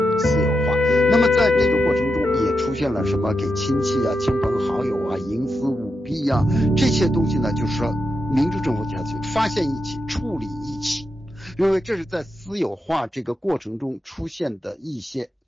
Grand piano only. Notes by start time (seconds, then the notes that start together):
Already playing: F#3 A3 A4
0.24 D2
0.89 B3 G4
1.55 G3 B3 G4
2.24 B3 G4
2.98 G2
3.72 B3 G4
4.54 G3 B3 G4
5.44 B3 G4
6.31 D1
6.39 A1
6.47 F#3
6.54 A3
6.61 D4
6.70 F#4